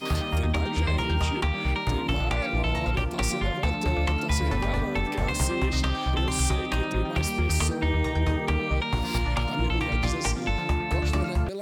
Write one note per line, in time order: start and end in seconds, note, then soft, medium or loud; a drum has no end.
0.00 1.83 D#3 medium
0.00 1.83 G3 medium
0.00 0.54 D#5 loud
0.10 0.19 D#2 loud
0.10 0.19 D#3 medium
0.10 0.49 A#3 medium
0.10 3.60 A#3 medium
0.10 0.49 D#4 medium
0.10 0.49 G4 medium
0.10 1.85 G4 medium
0.10 cajon bass loud
0.21 0.30 G3 medium
0.32 0.41 D#2 medium
0.32 0.41 A#3 medium
0.32 cajon slap soft
0.43 0.52 D#2 loud
0.43 0.52 D#4 medium
0.54 0.63 D#2 loud
0.54 0.74 A#3 medium
0.54 0.74 D#4 medium
0.54 0.74 G4 medium
0.54 0.87 A#4 loud
0.54 0.63 D#5 medium
0.54 cajon slap loud
0.65 0.74 G5 medium
0.76 0.85 D#2 loud
0.76 1.15 A#3 medium
0.76 1.15 D#4 medium
0.76 1.15 G4 medium
0.76 cajon slap soft
0.87 0.96 D#2 loud
0.87 0.98 C5 loud
0.98 1.39 A#4 loud
0.98 1.07 A#5 loud
0.98 cajon bass medium
1.10 1.18 D#2 loud
1.10 1.18 G5 medium
1.20 1.29 D#2 loud
1.20 1.50 A#3 medium
1.20 1.50 D#4 medium
1.20 1.50 G4 medium
1.20 1.29 D#5 medium
1.20 cajon bass loud
1.42 1.51 D2 loud
1.42 1.51 A#3 medium
1.42 1.75 G4 loud
1.42 cajon slap loud
1.53 1.62 G3 medium
1.53 1.83 A#3 medium
1.53 1.83 D#4 medium
1.53 1.83 G4 medium
1.64 1.73 C2 medium
1.64 1.73 D#3 medium
1.64 cajon slap soft
1.76 1.84 G3 medium
1.76 2.08 A#4 loud
1.87 1.95 A#1 loud
1.87 5.36 D3 medium
1.87 1.95 D3 medium
1.87 4.49 F3 medium
1.87 2.26 A#3 medium
1.87 2.26 D4 medium
1.87 2.26 F4 medium
1.87 4.49 F4 medium
1.87 cajon bass loud
1.98 2.06 F3 medium
2.09 2.17 A#1 loud
2.09 2.17 A#3 medium
2.09 2.30 A4 loud
2.09 cajon bass medium
2.20 2.28 A#1 loud
2.20 2.28 D4 medium
2.31 2.40 A#1 loud
2.31 2.50 A#3 medium
2.31 2.50 D4 medium
2.31 2.50 F4 medium
2.31 2.63 G4 loud
2.31 2.39 D5 loud
2.31 cajon slap loud
2.42 2.50 F5 medium
2.53 2.62 A#1 loud
2.53 2.92 A#3 medium
2.53 2.92 D4 medium
2.53 2.92 F4 medium
2.53 cajon slap soft
2.64 2.73 A#1 medium
2.64 2.97 A4 loud
2.75 2.84 A#5 loud
2.75 cajon bass medium
2.86 2.95 A#1 medium
2.86 2.94 F5 medium
2.97 3.06 A#1 loud
2.97 3.26 A#3 medium
2.97 3.26 D4 medium
2.97 3.26 F4 medium
2.97 3.03 G4 medium
2.97 3.06 D5 medium
2.97 cajon bass loud
3.19 3.28 A1 medium
3.19 3.28 A#3 medium
3.19 3.42 G4 loud
3.19 cajon slap loud
3.30 3.39 F3 medium
3.30 3.59 A#3 medium
3.30 3.59 D4 medium
3.30 3.59 F4 medium
3.41 3.50 G1 medium
3.41 3.50 D3 medium
3.41 3.64 F4 medium
3.41 cajon slap soft
3.52 3.61 F3 medium
3.63 3.72 D2 loud
3.63 3.72 D3 loud
3.63 4.02 A3 medium
3.63 5.38 A3 medium
3.63 4.02 D4 medium
3.63 4.02 F4 medium
3.63 4.06 A4 loud
3.63 cajon bass loud
3.74 3.83 F3 medium
3.85 3.94 D2 loud
3.85 3.94 A3 medium
3.85 cajon bass loud
3.96 4.05 D2 loud
3.96 4.05 D4 medium
4.07 4.16 D2 loud
4.07 4.27 A3 medium
4.07 4.27 D4 medium
4.07 4.27 F4 medium
4.07 4.28 A4 loud
4.07 4.16 D5 medium
4.07 cajon slap loud
4.18 4.27 F5 medium
4.29 4.38 D2 loud
4.29 4.51 A3 medium
4.29 4.50 D4 medium
4.29 4.51 F4 medium
4.29 5.14 B4 loud
4.29 cajon bass loud
4.40 4.49 D2 loud
4.51 4.60 G1 loud
4.51 4.71 B3 medium
4.51 5.39 B3 medium
4.51 4.71 D4 medium
4.51 4.71 G4 medium
4.51 5.38 G4 medium
4.51 4.60 A4 loud
4.51 cajon bass medium
4.62 4.71 G1 loud
4.62 4.71 G4 medium
4.62 cajon slap loud
4.73 4.82 G1 medium
4.73 5.03 B3 medium
4.73 5.03 D4 medium
4.73 4.82 D4 medium
4.73 5.03 G4 medium
4.73 cajon bass loud
4.95 5.04 F1 loud
4.95 5.04 A3 medium
4.95 5.30 A4 loud
4.95 cajon slap medium
5.07 5.15 G3 medium
5.07 5.36 B3 medium
5.07 5.36 D4 medium
5.07 5.36 G4 loud
5.18 5.26 G1 medium
5.18 5.26 D3 medium
5.18 cajon bass loud
5.28 5.37 G3 medium
5.28 5.83 C5 loud
5.28 cajon bass loud
5.39 5.48 C2 loud
5.39 7.14 D#3 medium
5.39 5.48 D#3 loud
5.39 8.89 G3 medium
5.39 5.79 C4 medium
5.39 7.14 C4 medium
5.39 5.79 D#4 medium
5.39 5.79 G4 medium
5.39 8.89 G4 medium
5.39 cajon bass loud
5.51 5.59 G3 medium
5.61 5.70 C2 loud
5.61 5.70 C4 medium
5.61 cajon bass medium
5.73 5.81 C2 loud
5.73 5.81 D#4 medium
5.84 5.92 C2 loud
5.84 6.03 C4 medium
5.84 6.03 D#4 medium
5.84 6.03 G4 medium
5.84 6.16 G4 loud
5.84 5.92 D#5 medium
5.84 cajon slap loud
5.95 6.03 G5 medium
6.06 6.14 C2 loud
6.06 6.45 C4 medium
6.06 6.45 D#4 medium
6.06 6.45 G4 medium
6.06 cajon slap soft
6.17 6.25 C2 loud
6.17 6.28 A4 loud
6.28 6.72 G4 loud
6.28 6.36 C6 loud
6.28 cajon bass medium
6.39 6.47 C2 loud
6.39 6.47 G5 medium
6.50 6.59 C2 loud
6.50 6.79 C4 medium
6.50 6.79 D#4 medium
6.50 6.79 G4 medium
6.50 6.58 D#5 medium
6.50 cajon bass loud
6.72 6.81 A#1 medium
6.72 6.80 C4 medium
6.72 7.17 D#4 medium
6.72 cajon slap loud
6.83 6.92 G3 medium
6.83 7.12 C4 medium
6.83 7.12 D#4 medium
6.83 7.12 G4 medium
6.94 7.03 A1 medium
6.94 7.03 D#3 medium
6.94 cajon slap soft
7.05 7.14 G3 medium
7.16 7.25 D#2 loud
7.16 7.25 D#3 loud
7.16 8.91 D#3 medium
7.16 7.55 A#3 medium
7.16 10.66 A#3 medium
7.16 7.55 D#4 medium
7.16 7.55 G4 medium
7.16 7.59 G4 loud
7.16 cajon bass loud
7.27 7.36 G3 medium
7.38 7.47 D#2 loud
7.38 7.47 A#3 medium
7.38 cajon slap soft
7.49 7.58 D#2 loud
7.49 7.58 D#4 medium
7.60 7.69 D#2 loud
7.60 7.80 A#3 medium
7.60 7.80 D#4 medium
7.60 7.66 G4 loud
7.60 7.80 A4 medium
7.60 7.69 D#5 medium
7.60 cajon slap loud
7.71 7.80 G5 medium
7.82 7.91 D#2 loud
7.82 8.21 A#3 medium
7.82 8.21 D#4 medium
7.82 8.45 D#4 loud
7.82 8.21 G4 medium
7.82 cajon slap soft
7.93 8.02 D#2 loud
8.04 8.13 A#5 loud
8.04 cajon bass medium
8.15 8.24 D#2 loud
8.15 8.24 G5 medium
8.26 8.35 D#2 loud
8.26 8.56 A#3 medium
8.26 8.56 D#4 medium
8.26 8.56 G4 medium
8.26 8.35 D#5 medium
8.26 cajon bass loud
8.48 8.57 D2 loud
8.48 8.57 A#3 medium
8.48 8.81 G4 loud
8.48 cajon slap loud
8.59 8.68 G3 medium
8.59 8.89 A#3 medium
8.59 8.89 D#4 medium
8.59 8.89 G4 medium
8.70 8.79 C2 medium
8.70 8.79 D#3 medium
8.70 cajon slap soft
8.81 8.90 G3 medium
8.81 9.33 A#4 loud
8.92 9.01 A#1 loud
8.92 9.01 D3 loud
8.92 11.49 D3 medium
8.92 10.67 F3 medium
8.92 9.32 A#3 medium
8.92 9.32 D4 medium
8.92 9.32 F4 medium
8.92 11.49 F4 medium
8.92 cajon bass loud
9.04 9.12 F3 medium
9.14 9.23 A#1 loud
9.14 9.23 A#3 medium
9.14 cajon bass loud
9.26 9.34 A#1 loud
9.26 9.34 D4 medium
9.37 9.45 A#1 loud
9.37 9.56 A#3 medium
9.37 9.56 D4 medium
9.37 9.56 F4 medium
9.37 9.70 A#4 loud
9.37 9.45 D5 medium
9.37 cajon slap loud
9.48 9.56 F5 medium
9.59 9.67 A#1 loud
9.59 9.98 A#3 medium
9.59 9.98 D4 medium
9.59 9.98 F4 medium
9.59 cajon slap soft
9.70 9.78 A#1 loud
9.70 9.81 A4 loud
9.81 10.04 G4 loud
9.81 9.89 A#5 loud
9.81 cajon bass medium
9.92 10.00 A#1 medium
9.92 10.00 F5 medium
10.03 10.12 A#1 loud
10.03 10.32 A#3 medium
10.03 10.32 D4 medium
10.03 10.26 F4 medium
10.03 10.32 G4 medium
10.03 10.11 D5 medium
10.03 cajon bass loud
10.25 10.34 A1 medium
10.25 10.33 A#3 medium
10.25 10.31 G4 medium
10.25 cajon slap loud
10.36 10.44 F3 medium
10.36 10.65 A#3 medium
10.36 10.65 D4 medium
10.36 10.65 F4 medium
10.47 10.56 G1 medium
10.47 10.56 D3 medium
10.47 11.31 A4 medium
10.47 cajon slap soft
10.58 10.67 F3 medium
10.69 10.78 D2 loud
10.69 10.78 D3 loud
10.69 11.49 F3 medium
10.69 11.08 A3 medium
10.69 11.49 A3 medium
10.69 11.08 D4 medium
10.69 11.08 F4 medium
10.69 cajon bass loud
10.80 10.89 F3 medium
10.91 11.00 D2 loud
10.91 11.00 A3 medium
10.91 cajon bass loud
11.02 11.11 D2 loud
11.02 11.11 D4 medium
11.13 11.22 D2 loud
11.13 11.33 A3 medium
11.13 11.33 D4 medium
11.13 11.33 F4 loud
11.13 11.22 D5 medium
11.13 cajon slap loud
11.24 11.33 F5 medium
11.35 11.44 D2 loud
11.35 11.49 A3 medium
11.35 11.49 D4 medium
11.35 11.49 F4 loud
11.35 cajon bass medium